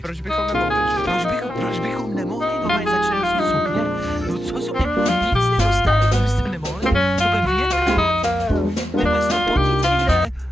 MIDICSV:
0, 0, Header, 1, 6, 480
1, 0, Start_track
1, 0, Key_signature, -3, "major"
1, 0, Tempo, 265487
1, 958, Time_signature, 4, 2, 24, 8
1, 18530, End_track
2, 0, Start_track
2, 0, Title_t, "Tenor saxophone"
2, 0, Program_c, 0, 66
2, 537, Note_on_c, 0, 63, 71
2, 957, Note_off_c, 0, 63, 0
2, 983, Note_on_c, 0, 65, 79
2, 1245, Note_off_c, 0, 65, 0
2, 1269, Note_on_c, 0, 68, 74
2, 1757, Note_on_c, 0, 67, 69
2, 1784, Note_off_c, 0, 68, 0
2, 1922, Note_off_c, 0, 67, 0
2, 1932, Note_on_c, 0, 65, 72
2, 2202, Note_off_c, 0, 65, 0
2, 2252, Note_on_c, 0, 63, 65
2, 2540, Note_off_c, 0, 63, 0
2, 2557, Note_on_c, 0, 59, 45
2, 2714, Note_on_c, 0, 60, 56
2, 2741, Note_off_c, 0, 59, 0
2, 3670, Note_off_c, 0, 60, 0
2, 4350, Note_on_c, 0, 63, 70
2, 4790, Note_off_c, 0, 63, 0
2, 4867, Note_on_c, 0, 65, 80
2, 4988, Note_off_c, 0, 65, 0
2, 5165, Note_on_c, 0, 68, 83
2, 5646, Note_on_c, 0, 67, 76
2, 5673, Note_off_c, 0, 68, 0
2, 5839, Note_on_c, 0, 65, 76
2, 5866, Note_off_c, 0, 67, 0
2, 6136, Note_on_c, 0, 63, 73
2, 6163, Note_off_c, 0, 65, 0
2, 6610, Note_on_c, 0, 62, 64
2, 6637, Note_off_c, 0, 63, 0
2, 7541, Note_off_c, 0, 62, 0
2, 8581, Note_on_c, 0, 60, 61
2, 8756, Note_on_c, 0, 62, 78
2, 8783, Note_off_c, 0, 60, 0
2, 9201, Note_on_c, 0, 65, 77
2, 9228, Note_off_c, 0, 62, 0
2, 9648, Note_off_c, 0, 65, 0
2, 9671, Note_on_c, 0, 67, 82
2, 10117, Note_on_c, 0, 65, 78
2, 10144, Note_off_c, 0, 67, 0
2, 10586, Note_off_c, 0, 65, 0
2, 10610, Note_on_c, 0, 63, 86
2, 11039, Note_off_c, 0, 63, 0
2, 11082, Note_on_c, 0, 59, 62
2, 11786, Note_off_c, 0, 59, 0
2, 12397, Note_on_c, 0, 60, 72
2, 12460, Note_off_c, 0, 60, 0
2, 12557, Note_on_c, 0, 61, 90
2, 12971, Note_off_c, 0, 61, 0
2, 13015, Note_on_c, 0, 65, 84
2, 13491, Note_on_c, 0, 66, 84
2, 13518, Note_off_c, 0, 65, 0
2, 13960, Note_on_c, 0, 65, 83
2, 13987, Note_off_c, 0, 66, 0
2, 14416, Note_off_c, 0, 65, 0
2, 14427, Note_on_c, 0, 63, 86
2, 14862, Note_off_c, 0, 63, 0
2, 14899, Note_on_c, 0, 58, 64
2, 15609, Note_off_c, 0, 58, 0
2, 16222, Note_on_c, 0, 59, 63
2, 16355, Note_off_c, 0, 59, 0
2, 16367, Note_on_c, 0, 62, 85
2, 16844, Note_on_c, 0, 65, 79
2, 16871, Note_off_c, 0, 62, 0
2, 17297, Note_on_c, 0, 67, 88
2, 17324, Note_off_c, 0, 65, 0
2, 17766, Note_off_c, 0, 67, 0
2, 17782, Note_on_c, 0, 65, 82
2, 18216, Note_off_c, 0, 65, 0
2, 18239, Note_on_c, 0, 63, 85
2, 18530, Note_off_c, 0, 63, 0
2, 18530, End_track
3, 0, Start_track
3, 0, Title_t, "Grand piano"
3, 0, Program_c, 1, 0
3, 947, Note_on_c, 1, 58, 38
3, 950, Note_on_c, 1, 46, 41
3, 959, Note_on_c, 1, 60, 39
3, 966, Note_on_c, 1, 68, 47
3, 975, Note_on_c, 1, 63, 38
3, 1869, Note_off_c, 1, 58, 0
3, 1896, Note_on_c, 1, 58, 36
3, 1902, Note_off_c, 1, 60, 0
3, 1929, Note_on_c, 1, 60, 33
3, 1954, Note_on_c, 1, 65, 39
3, 2765, Note_off_c, 1, 46, 0
3, 2792, Note_on_c, 1, 46, 45
3, 2798, Note_off_c, 1, 58, 0
3, 2825, Note_on_c, 1, 58, 41
3, 2831, Note_off_c, 1, 60, 0
3, 2858, Note_on_c, 1, 60, 42
3, 2879, Note_off_c, 1, 63, 0
3, 2891, Note_off_c, 1, 68, 0
3, 2903, Note_off_c, 1, 65, 0
3, 2906, Note_on_c, 1, 63, 43
3, 2945, Note_on_c, 1, 65, 43
3, 2984, Note_on_c, 1, 67, 48
3, 3838, Note_off_c, 1, 60, 0
3, 3854, Note_off_c, 1, 65, 0
3, 3865, Note_on_c, 1, 60, 37
3, 3867, Note_on_c, 1, 62, 33
3, 3881, Note_on_c, 1, 65, 33
3, 3882, Note_off_c, 1, 67, 0
3, 3909, Note_on_c, 1, 67, 40
3, 4732, Note_on_c, 1, 41, 41
3, 4766, Note_off_c, 1, 46, 0
3, 4783, Note_off_c, 1, 58, 0
3, 4791, Note_on_c, 1, 53, 38
3, 4821, Note_off_c, 1, 60, 0
3, 4822, Note_off_c, 1, 62, 0
3, 4823, Note_off_c, 1, 63, 0
3, 4826, Note_on_c, 1, 56, 38
3, 4829, Note_off_c, 1, 65, 0
3, 4843, Note_off_c, 1, 67, 0
3, 4889, Note_on_c, 1, 63, 40
3, 4941, Note_on_c, 1, 67, 46
3, 6024, Note_off_c, 1, 53, 0
3, 6051, Note_on_c, 1, 53, 40
3, 6073, Note_on_c, 1, 55, 35
3, 6079, Note_on_c, 1, 62, 36
3, 6097, Note_on_c, 1, 65, 42
3, 6697, Note_off_c, 1, 41, 0
3, 6724, Note_off_c, 1, 53, 0
3, 6731, Note_off_c, 1, 56, 0
3, 6732, Note_off_c, 1, 62, 0
3, 6736, Note_on_c, 1, 46, 47
3, 6740, Note_off_c, 1, 55, 0
3, 6751, Note_off_c, 1, 65, 0
3, 6751, Note_on_c, 1, 53, 42
3, 6758, Note_on_c, 1, 56, 43
3, 6759, Note_on_c, 1, 62, 49
3, 6768, Note_on_c, 1, 60, 39
3, 6775, Note_off_c, 1, 63, 0
3, 6801, Note_off_c, 1, 67, 0
3, 7659, Note_off_c, 1, 53, 0
3, 7687, Note_on_c, 1, 53, 34
3, 7718, Note_off_c, 1, 60, 0
3, 7721, Note_on_c, 1, 58, 33
3, 7745, Note_on_c, 1, 60, 39
3, 8062, Note_on_c, 1, 65, 37
3, 8175, Note_on_c, 1, 68, 39
3, 8281, Note_off_c, 1, 65, 0
3, 8352, Note_on_c, 1, 70, 40
3, 8449, Note_off_c, 1, 68, 0
3, 8517, Note_on_c, 1, 72, 41
3, 8585, Note_off_c, 1, 70, 0
3, 8652, Note_off_c, 1, 53, 0
3, 8657, Note_off_c, 1, 46, 0
3, 8668, Note_off_c, 1, 56, 0
3, 8669, Note_off_c, 1, 62, 0
3, 8670, Note_off_c, 1, 58, 0
3, 8681, Note_off_c, 1, 60, 0
3, 8748, Note_off_c, 1, 72, 0
3, 8979, Note_on_c, 1, 55, 58
3, 8979, Note_on_c, 1, 58, 53
3, 8989, Note_on_c, 1, 62, 55
3, 8995, Note_on_c, 1, 65, 65
3, 9133, Note_off_c, 1, 55, 0
3, 9133, Note_off_c, 1, 58, 0
3, 9138, Note_off_c, 1, 62, 0
3, 9141, Note_off_c, 1, 65, 0
3, 12329, Note_on_c, 1, 58, 52
3, 12342, Note_on_c, 1, 56, 56
3, 12354, Note_on_c, 1, 65, 64
3, 12356, Note_on_c, 1, 60, 52
3, 12485, Note_off_c, 1, 58, 0
3, 12491, Note_off_c, 1, 56, 0
3, 12497, Note_off_c, 1, 65, 0
3, 12499, Note_off_c, 1, 60, 0
3, 14227, Note_on_c, 1, 60, 56
3, 14233, Note_on_c, 1, 56, 64
3, 14237, Note_on_c, 1, 63, 58
3, 14244, Note_on_c, 1, 67, 66
3, 14392, Note_off_c, 1, 60, 0
3, 14394, Note_off_c, 1, 56, 0
3, 14396, Note_off_c, 1, 63, 0
3, 14400, Note_off_c, 1, 67, 0
3, 15366, Note_on_c, 1, 59, 47
3, 15373, Note_on_c, 1, 56, 51
3, 15381, Note_on_c, 1, 62, 50
3, 15389, Note_on_c, 1, 66, 55
3, 15628, Note_off_c, 1, 59, 0
3, 15631, Note_off_c, 1, 56, 0
3, 15635, Note_off_c, 1, 62, 0
3, 15639, Note_off_c, 1, 66, 0
3, 16159, Note_on_c, 1, 58, 51
3, 16160, Note_on_c, 1, 55, 55
3, 16162, Note_on_c, 1, 62, 52
3, 16168, Note_on_c, 1, 65, 60
3, 16775, Note_off_c, 1, 55, 0
3, 16775, Note_off_c, 1, 58, 0
3, 16776, Note_off_c, 1, 62, 0
3, 16779, Note_off_c, 1, 65, 0
3, 17116, Note_on_c, 1, 58, 49
3, 17131, Note_on_c, 1, 63, 46
3, 17134, Note_on_c, 1, 62, 43
3, 17143, Note_on_c, 1, 65, 52
3, 17732, Note_off_c, 1, 58, 0
3, 17739, Note_off_c, 1, 63, 0
3, 17741, Note_off_c, 1, 62, 0
3, 17746, Note_off_c, 1, 65, 0
3, 18530, End_track
4, 0, Start_track
4, 0, Title_t, "Upright bass"
4, 0, Program_c, 2, 32
4, 8656, Note_on_c, 2, 39, 69
4, 9375, Note_off_c, 2, 39, 0
4, 9419, Note_on_c, 2, 40, 57
4, 9598, Note_off_c, 2, 40, 0
4, 9616, Note_on_c, 2, 34, 74
4, 10062, Note_off_c, 2, 34, 0
4, 10077, Note_on_c, 2, 31, 69
4, 10531, Note_off_c, 2, 31, 0
4, 10570, Note_on_c, 2, 32, 70
4, 11482, Note_off_c, 2, 32, 0
4, 11533, Note_on_c, 2, 37, 71
4, 12443, Note_off_c, 2, 37, 0
4, 12495, Note_on_c, 2, 42, 72
4, 13403, Note_off_c, 2, 42, 0
4, 13442, Note_on_c, 2, 37, 74
4, 14355, Note_off_c, 2, 37, 0
4, 14397, Note_on_c, 2, 41, 71
4, 15311, Note_off_c, 2, 41, 0
4, 15353, Note_on_c, 2, 40, 71
4, 16268, Note_off_c, 2, 40, 0
4, 16307, Note_on_c, 2, 39, 73
4, 17030, Note_off_c, 2, 39, 0
4, 17274, Note_on_c, 2, 36, 71
4, 18186, Note_off_c, 2, 36, 0
4, 18232, Note_on_c, 2, 41, 70
4, 18530, Note_off_c, 2, 41, 0
4, 18530, End_track
5, 0, Start_track
5, 0, Title_t, "Muted upright bass strokes"
5, 17077, Note_on_c, 9, 29, 34
5, 17258, Note_off_c, 9, 29, 0
5, 18530, End_track
6, 0, Start_track
6, 0, Title_t, "Drums"
6, 8664, Note_on_c, 9, 25, 38
6, 8665, Note_on_c, 9, 36, 28
6, 8846, Note_off_c, 9, 36, 0
6, 9135, Note_on_c, 9, 44, 47
6, 9143, Note_on_c, 9, 38, 50
6, 9316, Note_off_c, 9, 44, 0
6, 9323, Note_off_c, 9, 38, 0
6, 9430, Note_on_c, 9, 38, 32
6, 9611, Note_off_c, 9, 38, 0
6, 9621, Note_on_c, 9, 36, 31
6, 9624, Note_off_c, 9, 25, 0
6, 9624, Note_on_c, 9, 25, 39
6, 9802, Note_off_c, 9, 36, 0
6, 10097, Note_on_c, 9, 44, 48
6, 10104, Note_on_c, 9, 38, 50
6, 10278, Note_off_c, 9, 44, 0
6, 10285, Note_off_c, 9, 38, 0
6, 10577, Note_on_c, 9, 36, 28
6, 10578, Note_off_c, 9, 25, 0
6, 10578, Note_on_c, 9, 25, 38
6, 10758, Note_off_c, 9, 36, 0
6, 10870, Note_on_c, 9, 38, 40
6, 11048, Note_on_c, 9, 44, 50
6, 11051, Note_off_c, 9, 38, 0
6, 11055, Note_on_c, 9, 38, 50
6, 11229, Note_off_c, 9, 44, 0
6, 11236, Note_off_c, 9, 38, 0
6, 11539, Note_on_c, 9, 36, 31
6, 11545, Note_off_c, 9, 25, 0
6, 11545, Note_on_c, 9, 25, 45
6, 11720, Note_off_c, 9, 36, 0
6, 12011, Note_on_c, 9, 44, 46
6, 12018, Note_on_c, 9, 38, 50
6, 12192, Note_off_c, 9, 44, 0
6, 12199, Note_off_c, 9, 38, 0
6, 12327, Note_on_c, 9, 38, 33
6, 12499, Note_on_c, 9, 36, 30
6, 12504, Note_off_c, 9, 25, 0
6, 12504, Note_on_c, 9, 25, 45
6, 12508, Note_off_c, 9, 38, 0
6, 12680, Note_off_c, 9, 36, 0
6, 12968, Note_on_c, 9, 44, 47
6, 12975, Note_on_c, 9, 38, 53
6, 13148, Note_off_c, 9, 44, 0
6, 13156, Note_off_c, 9, 38, 0
6, 13450, Note_off_c, 9, 25, 0
6, 13450, Note_on_c, 9, 25, 46
6, 13452, Note_on_c, 9, 36, 30
6, 13633, Note_off_c, 9, 36, 0
6, 13919, Note_on_c, 9, 44, 44
6, 13926, Note_on_c, 9, 38, 52
6, 14100, Note_off_c, 9, 44, 0
6, 14107, Note_off_c, 9, 38, 0
6, 14216, Note_on_c, 9, 38, 34
6, 14397, Note_off_c, 9, 38, 0
6, 14402, Note_off_c, 9, 25, 0
6, 14402, Note_on_c, 9, 25, 38
6, 14407, Note_on_c, 9, 36, 28
6, 14587, Note_off_c, 9, 36, 0
6, 14878, Note_on_c, 9, 44, 55
6, 14886, Note_on_c, 9, 38, 53
6, 15059, Note_off_c, 9, 44, 0
6, 15066, Note_off_c, 9, 38, 0
6, 15178, Note_on_c, 9, 38, 33
6, 15359, Note_off_c, 9, 38, 0
6, 15362, Note_off_c, 9, 25, 0
6, 15362, Note_on_c, 9, 25, 41
6, 15365, Note_on_c, 9, 36, 28
6, 15546, Note_off_c, 9, 36, 0
6, 15839, Note_on_c, 9, 44, 52
6, 15846, Note_on_c, 9, 38, 48
6, 16020, Note_off_c, 9, 44, 0
6, 16027, Note_off_c, 9, 38, 0
6, 16323, Note_on_c, 9, 36, 28
6, 16327, Note_off_c, 9, 25, 0
6, 16327, Note_on_c, 9, 25, 38
6, 16504, Note_off_c, 9, 36, 0
6, 16800, Note_on_c, 9, 44, 44
6, 16807, Note_on_c, 9, 38, 55
6, 16981, Note_off_c, 9, 44, 0
6, 16988, Note_off_c, 9, 38, 0
6, 17281, Note_off_c, 9, 25, 0
6, 17281, Note_on_c, 9, 25, 45
6, 17282, Note_on_c, 9, 36, 29
6, 17463, Note_off_c, 9, 36, 0
6, 17757, Note_on_c, 9, 44, 43
6, 17764, Note_on_c, 9, 38, 54
6, 17938, Note_off_c, 9, 44, 0
6, 17945, Note_off_c, 9, 38, 0
6, 18052, Note_on_c, 9, 38, 36
6, 18230, Note_off_c, 9, 25, 0
6, 18230, Note_off_c, 9, 38, 0
6, 18230, Note_on_c, 9, 25, 43
6, 18230, Note_on_c, 9, 38, 32
6, 18235, Note_on_c, 9, 36, 29
6, 18410, Note_off_c, 9, 38, 0
6, 18416, Note_off_c, 9, 36, 0
6, 18530, Note_off_c, 9, 25, 0
6, 18530, End_track
0, 0, End_of_file